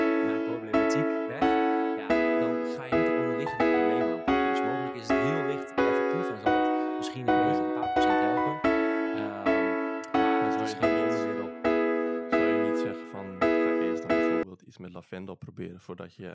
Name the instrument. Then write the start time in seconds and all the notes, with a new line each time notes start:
grand piano
Already playing: C#4 E4 A4 E5
0.73 C#4 E4 A4 E5
1.41 C#4 E4 A4 F#5
2.10 B3 E4 G#4 E5
2.92 B3 E4 G#4 E5
3.46 A5
3.60 B3 E4 G#4 E5 G#5
3.74 F#5
4.01 E5
4.28 C#4 F#4 G#4 F#5
5.10 C#4 F#4 G#4 E5
5.78 C#4 F#4 G#4 B4
6.46 D#4 F#4 B4 F#5
7.28 D#4 F#4 B4 F#5
7.83 F#5
7.96 D#4 F#4 B4 F#5
8.10 A5
8.37 B5
8.64 C#4 E4 A4 E5
9.46 C#4 E4 A4 E5
10.14 C#4 E4 A4 F#5
10.82 B3 E4 G#4 E5
11.64 B3 E4 G#4 E5
12.32 B3 E4 G#4 E5
13.41 B3 E4 G#4 E5
14.09 B3 E4 G#4 E5